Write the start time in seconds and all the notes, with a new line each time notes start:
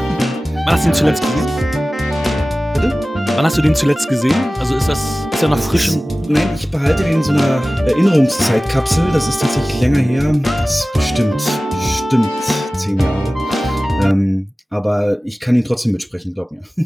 Already playing: A#3 C4 D4 D#4 G4 A#4
0.19 C3 D#3 A#3 C4 G4, snare, closed hi-hat
0.34 closed hi-hat
0.45 D#2, closed hi-hat
0.57 G5
0.70 D2 A3 C4 D4 F#4, kick, closed hi-hat
0.91 D5
0.96 closed hi-hat
1.06 C4 D4 F#4
1.10 F#4
1.22 A3 C4 D4 F#4 C5, muted fingered electric bass stroke, snare, closed hi-hat
1.36 D2
1.42 F#4
1.48 open hi-hat
1.58 C4, kick, closed hi-hat
1.73 D3 D4, closed hi-hat
1.92 C4
1.98 D2 C4 D4 F#4, closed hi-hat
2.11 D4, snare, closed hi-hat
2.24 C2 A3 C4 F#4, snare, closed hi-hat
2.38 kick, closed hi-hat
2.51 A1, closed hi-hat
2.75 G1 A3 A#3 D4 F4 F5, kick, closed hi-hat
2.90 D5, closed hi-hat
3.02 C5, closed hi-hat
3.15 G2 F5
3.26 F3 A3 A#3 D4 F4 D5, snare, closed hi-hat
3.43 C5
3.53 C2 F5, closed hi-hat
3.66 D5, kick, closed hi-hat
3.78 C5, closed hi-hat
3.92 F5, closed hi-hat
4.03 closed hi-hat
4.07 D5
4.17 C5, closed hi-hat
4.29 G2 F3 A#3 C4 D4 D#4 F4 G4, snare, closed hi-hat
4.43 closed hi-hat
4.55 A#1, closed hi-hat
4.70 closed hi-hat
4.81 G1 A3 A#3 D4 G4, kick, closed hi-hat
5.07 closed hi-hat
5.21 closed hi-hat
5.32 F3 A3 A#3 D4 F4, muted fingered electric bass stroke, snare, closed hi-hat
5.46 G1, closed hi-hat
5.58 closed hi-hat
5.72 kick, closed hi-hat
5.84 G2, closed hi-hat
6.09 G1, closed hi-hat
6.24 closed hi-hat
6.34 G1 F3 A#3 D4 F4, snare, closed hi-hat
6.61 G1, closed hi-hat
6.75 muted fingered electric bass stroke, closed hi-hat
6.86 G1 A3 A#3 D4 G4 F5, kick, closed hi-hat
7.00 D5, snare, closed hi-hat
7.12 C5, closed hi-hat
7.25 G2
7.30 F5
7.37 F3 A3 A#3 D4 F4 G4, snare, closed hi-hat
7.42 D5
7.57 C5
7.63 C2 F5, closed hi-hat
7.77 D5, kick, closed hi-hat
7.89 C5, closed hi-hat
8.03 F5, snare, closed hi-hat
8.15 D5, closed hi-hat
8.29 C5, snare, closed hi-hat
8.39 G2 F3 A#3 D4 F4, snare, closed hi-hat
8.43 C4 D#4 G4
8.54 closed hi-hat
8.65 A#1, closed hi-hat
8.80 closed hi-hat
8.90 G1 A3 A#3 D4 G4, kick, closed hi-hat
9.18 closed hi-hat
9.32 closed hi-hat
9.41 F3 A3 A#3 D4 F4, muted fingered electric bass stroke, closed hi-hat
9.45 snare
9.55 G1, closed hi-hat
9.70 open hi-hat
9.82 kick, closed hi-hat
9.93 G2, closed hi-hat
10.19 G1, closed hi-hat
10.34 closed hi-hat
10.44 G1 F3 A#3 D4 F4 F5, snare, closed hi-hat
10.59 kick
10.65 D5
10.70 G1, closed hi-hat
10.82 C5, closed hi-hat
10.95 D2 A3 C4 D4 F#4 C#5 D#5 F#5, kick, closed hi-hat
11.09 snare, closed hi-hat
11.17 D5
11.21 closed hi-hat
11.33 D3 C4 D4 F#4 C5
11.46 A3 C4 D4 F#4 A4, snare, closed hi-hat
11.71 F#2, closed hi-hat
11.85 kick, closed hi-hat
11.98 closed hi-hat
12.11 closed hi-hat
12.21 C4 D4 A4, closed hi-hat
12.38 snare, closed hi-hat
12.48 D3 A3 C4 F#4, snare, closed hi-hat
12.62 closed hi-hat
12.73 F#2, closed hi-hat
12.89 closed hi-hat
12.98 C2 A#3 C4 D4 D#4 G4 A#4, kick, closed hi-hat
13.26 closed hi-hat
13.36 C4 A#4 C6, closed hi-hat
13.49 D#3 A#3 C4 D4 D#4 G4, muted fingered electric bass stroke, closed hi-hat
13.53 G5, snare
13.64 C2, closed hi-hat
13.70 C6
13.77 closed hi-hat
13.86 A#5, kick, closed hi-hat
14.01 C3, closed hi-hat
14.05 F5